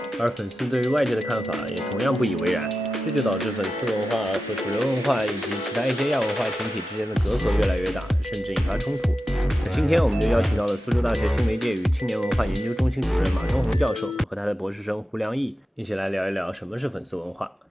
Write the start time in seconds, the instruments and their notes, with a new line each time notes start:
Already playing: ambient pad A3 F#4 G#4 C#5, vibraphone B4, riser
0.04 closed hi-hat
0.13 snare
0.28 closed hi-hat
0.37 open hi-hat
0.51 closed hi-hat
0.60 snare
0.74 vibraphone B4
0.83 vibraphone B4, open hi-hat
0.98 closed hi-hat
1.07 snare
1.21 vibraphone B4, closed hi-hat
1.30 open hi-hat
1.45 closed hi-hat
1.54 ambient pad A4, snare
1.68 closed hi-hat
1.77 horn section F#3 G#3 A3 C#4 G#4, vibraphone B4, open hi-hat
1.92 closed hi-hat
2.01 snare
2.15 closed hi-hat
2.24 open hi-hat
2.39 closed hi-hat
2.48 snare
2.62 vibraphone E5
2.71 vibraphone E5, open hi-hat
2.85 closed hi-hat
2.94 snare
3.09 closed hi-hat
3.18 open hi-hat
3.32 closed hi-hat
3.41 ambient pad C#4 E4, snare
3.56 closed hi-hat
3.65 horn section E3 A3 C#4 A4, vibraphone B4, snare, open hi-hat
3.79 closed hi-hat
3.88 snare
4.03 closed hi-hat
4.12 snare, open hi-hat
4.26 closed hi-hat
4.35 snare
4.58 horn section E3 A3 C#4 A4, vibraphone B4, snare, open hi-hat
4.73 closed hi-hat
4.82 snare
4.97 closed hi-hat
5.05 snare, open hi-hat
5.20 closed hi-hat
5.29 snare
5.43 snare, closed hi-hat
5.52 horn section E3 A3 C#4 A4, vibraphone B4, snare, open hi-hat
5.67 snare, closed hi-hat
5.76 snare
5.90 snare, closed hi-hat
5.99 horn section E3 A3 C#4 A4, vibraphone B4, snare, open hi-hat
6.14 snare, closed hi-hat
6.22 horn section E3 A3 C#4 A4, vibraphone B4, snare
6.30 snare
6.37 snare
6.42 snare
6.46 horn section E3 A3 C#4 A4, vibraphone B4, snare, open hi-hat
6.53 snare
6.61 snare, closed hi-hat
6.65 snare
7.16 wobble bass F#1, ambient pad A3 F#4 G#4 C#5, kick, closed hi-hat, crash, impact, shaker
7.31 closed hi-hat, shaker
7.40 wobble bass A1, vibraphone B4, open hi-hat, shaker
7.54 closed hi-hat, shaker
7.63 kick, snare, closed hi-hat, shaker
7.77 closed hi-hat, shaker
7.87 snare, open hi-hat, shaker
8.01 closed hi-hat, shaker
8.10 kick, closed hi-hat, shaker
8.24 vibraphone B4, closed hi-hat, shaker
8.33 vibraphone B4, open hi-hat, shaker
8.48 shaker
8.56 wobble bass E1, kick, snare, closed hi-hat, shaker
8.71 vibraphone B4, closed hi-hat, shaker
8.80 open hi-hat, shaker
8.95 shaker
9.04 kick, closed hi-hat, shaker
9.18 closed hi-hat, shaker
9.27 wobble bass F#1, vibraphone B4, open hi-hat, shaker
9.42 closed hi-hat, shaker
9.51 kick, snare, closed hi-hat, shaker
9.65 wobble bass F#2, closed hi-hat, shaker
9.73 kick, open hi-hat, shaker
9.88 closed hi-hat, shaker
9.98 wobble bass G#1, kick, closed hi-hat, shaker
10.12 vibraphone E5, closed hi-hat, shaker
10.21 vibraphone E5, open hi-hat, shaker
10.35 wobble bass F#2, shaker
10.45 kick, snare, closed hi-hat, shaker
10.59 closed hi-hat, shaker
10.68 open hi-hat, shaker
10.83 shaker
10.91 wobble bass A1, ambient pad C#4 E4, kick, closed hi-hat, shaker
11.06 closed hi-hat, shaker
11.14 wobble bass C#2, vibraphone B4, open hi-hat, shaker
11.29 closed hi-hat, shaker
11.38 kick, snare, closed hi-hat, shaker
11.52 closed hi-hat, shaker
11.62 snare, open hi-hat, shaker
11.75 closed hi-hat, shaker
11.85 kick, closed hi-hat, shaker
12.00 vibraphone B4, closed hi-hat, shaker
12.09 vibraphone B4, open hi-hat, shaker
12.23 vibraphone B4, shaker
12.31 wobble bass E1, kick, snare, closed hi-hat, shaker
12.46 closed hi-hat, shaker
12.55 vibraphone B4, open hi-hat, shaker
12.70 shaker
12.79 ambient pad F#4, kick, closed hi-hat, shaker
12.93 closed hi-hat, shaker
13.02 wobble bass A1, open hi-hat, shaker
13.16 closed hi-hat, shaker
13.26 kick, snare, closed hi-hat, shaker
13.40 wobble bass A1, vibraphone B4, closed hi-hat, shaker
13.49 kick, open hi-hat, shaker
13.63 closed hi-hat, shaker
13.72 vibraphone A4, kick, closed hi-hat, shaker
13.87 closed hi-hat, shaker
13.96 vibraphone E4, open hi-hat, shaker
14.11 shaker
14.20 wobble bass A1, kick, snare, closed hi-hat, shaker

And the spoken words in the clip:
而粉丝对于外界的看法也同样不以为然，这就导致粉丝文化和主流文化以及其他一些亚文化群体之间的隔阂越来越大，甚至引发冲突。那今天我们就邀请到了苏州大学新媒介与青年文化研究中心主任马忠红教授和他的博士生胡良义一起来聊一聊什么是粉丝文化。